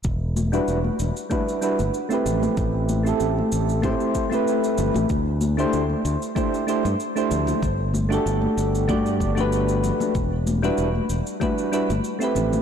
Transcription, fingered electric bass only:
X:1
M:4/4
L:1/16
Q:"Swing 16ths" 1/4=95
K:Em
V:1 name="Fingered electric bass" clef=bass
E,,,3 z E,,, z E,,, z4 G,,, z2 A,,, z | A,,,3 z A,,, z A,,,2 A,, z4 z G,,, A,,, | D,,3 z D,, z D,, z4 G,, z2 D,, z | G,,,3 z G,,, z G,,,2 G,,2 G,,,4 z2 |
E,,,3 z E,,, z E,,, z4 G,,, z2 A,,, z |]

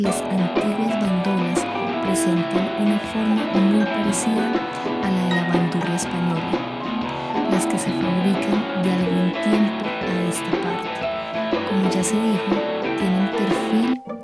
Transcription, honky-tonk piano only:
X:1
M:4/4
L:1/8
Q:"Swing" 1/4=120
K:A
V:1 name="Honky-tonk piano"
[G,B,DF] z [G,B,DF] z4 z | [=G,B,CE] z [G,B,CE] z4 z | z [G,B,DF] z [G,B,DE] z2 [G,B,DF] z | z4 z [G,B,DF]3 |
z [=G,B,CE] z6 | [=G,B,CE] z6 [G,B,CE] | z3 [=G,B,CE]3 [G,B,CE] z |]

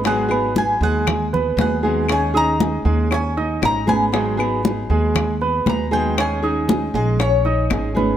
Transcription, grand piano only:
X:1
M:4/4
L:1/8
Q:1/4=118
K:G#m
V:1 name="Grand piano"
[G,Gg] [B,Bb]2 [G,Gg]2 [B,Bb]2 [G,Gg] | [Ccc'] [Ddd']2 [G,Gg] [Ccc'] [Ddd']2 [B,Bb] | [G,Gg] [B,Bb]2 [G,Gg]2 [B,Bb]2 [G,Gg] | [Ccc'] [Ddd']2 [G,Gg] [Ccc'] [Ddd']2 [B,Bb] |]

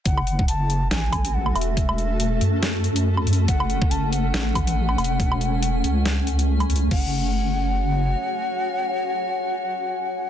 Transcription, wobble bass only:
X:1
M:4/4
L:1/8
Q:"Swing 16ths" 1/4=140
K:F#m
V:1 name="Wobble bass" clef=bass
F,,,2 F,,,2 A,,,3 E,,,- | E,,,3 F,,4 F,, | F,,,2 F,,,2 A,,,3 E,,,- | E,,,3 C,,4 C,, |
F,,,6 z2 | z8 |]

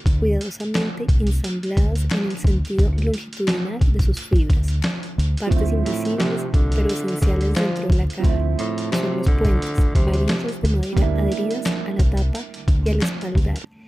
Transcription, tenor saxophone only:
X:1
M:4/4
L:1/16
Q:"Swing 16ths" 1/4=88
K:Cmix
V:1 name="Tenor saxophone" clef=bass
z16 | z16 | z2 A,,2 C,2 D,4 D,2 F,2 z2 | z2 A,,2 C,2 D,4 C,3 z3 |
z16 |]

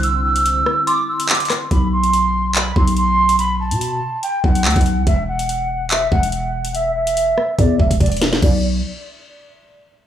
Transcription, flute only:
X:1
M:4/4
L:1/8
Q:1/4=143
K:Em
V:1 name="Flute"
e' e'3 d' e' d' z | b c'3 b c' c'2 | b a3 g f3 | e f3 e f f2 |
e e3 d e d z | d z6 z |]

